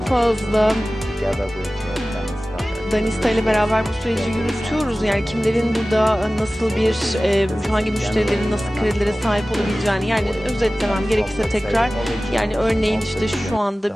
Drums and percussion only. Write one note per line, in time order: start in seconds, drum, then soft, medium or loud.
0.07 kick loud
0.07 closed hi-hat medium
0.23 closed hi-hat soft
0.38 closed hi-hat loud
0.54 closed hi-hat soft
0.70 snare loud
0.70 closed hi-hat medium
0.86 closed hi-hat soft
1.01 kick medium
1.01 closed hi-hat loud
1.17 closed hi-hat soft
1.33 kick loud
1.33 closed hi-hat medium
1.49 closed hi-hat soft
1.65 closed hi-hat medium
1.80 closed hi-hat soft
1.96 snare loud
1.96 closed hi-hat medium
2.12 closed hi-hat soft
2.28 closed hi-hat medium
2.44 closed hi-hat soft
2.59 kick loud
2.59 closed hi-hat medium
2.75 closed hi-hat soft
2.91 closed hi-hat medium
3.07 closed hi-hat soft
3.22 snare loud
3.22 closed hi-hat medium
3.38 closed hi-hat soft
3.54 closed hi-hat medium
3.70 closed hi-hat soft
3.86 kick loud
3.86 closed hi-hat medium
4.01 closed hi-hat soft
4.17 snare medium
4.17 closed hi-hat medium
4.33 closed hi-hat soft
4.49 snare loud
4.49 closed hi-hat medium
4.64 closed hi-hat soft
4.80 closed hi-hat medium
4.96 closed hi-hat soft
5.12 kick loud
5.12 closed hi-hat medium
5.28 closed hi-hat soft
5.43 closed hi-hat medium
5.59 closed hi-hat soft
5.75 snare loud
5.75 closed hi-hat medium
5.91 closed hi-hat soft
6.07 kick medium
6.07 closed hi-hat medium
6.22 closed hi-hat soft
6.38 kick loud
6.38 closed hi-hat medium
6.54 closed hi-hat soft
6.70 closed hi-hat medium
6.86 closed hi-hat soft
7.01 snare loud
7.01 closed hi-hat medium
7.17 closed hi-hat soft
7.33 closed hi-hat medium
7.49 closed hi-hat soft
7.65 kick loud
7.65 closed hi-hat medium
7.80 closed hi-hat soft
7.96 closed hi-hat medium
8.12 closed hi-hat soft
8.28 snare loud
8.28 closed hi-hat medium
8.43 closed hi-hat soft
8.59 closed hi-hat medium
8.75 closed hi-hat soft
8.91 kick loud
8.91 closed hi-hat medium
9.07 closed hi-hat soft
9.22 snare medium
9.22 closed hi-hat medium
9.38 closed hi-hat soft
9.54 snare loud
9.54 closed hi-hat medium
9.70 closed hi-hat soft
9.86 closed hi-hat medium
10.01 closed hi-hat soft
10.17 kick loud
10.17 closed hi-hat medium
10.33 closed hi-hat soft
10.49 closed hi-hat medium
10.65 closed hi-hat soft
10.80 snare loud
10.80 closed hi-hat medium
10.96 closed hi-hat soft
11.12 kick medium
11.12 closed hi-hat loud
11.27 closed hi-hat soft
11.43 kick loud
11.43 closed hi-hat medium
11.59 closed hi-hat soft
11.75 closed hi-hat medium
11.91 closed hi-hat soft
12.06 snare loud
12.06 closed hi-hat medium
12.22 closed hi-hat soft
12.38 closed hi-hat medium
12.54 closed hi-hat soft
12.70 kick loud
12.70 closed hi-hat medium
12.86 closed hi-hat soft
13.01 closed hi-hat medium
13.17 closed hi-hat soft
13.33 snare loud
13.33 closed hi-hat medium
13.49 closed hi-hat soft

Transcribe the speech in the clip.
fazla Danista ile beraber bu süreci yürütüyoruz. Yani kimlerin burada nasıl bir, e, hangi müşterilerin nasıl kredilere sahip olabileceğini yani özetlemem gerekirse tekrar. yani örneğin işte şu anda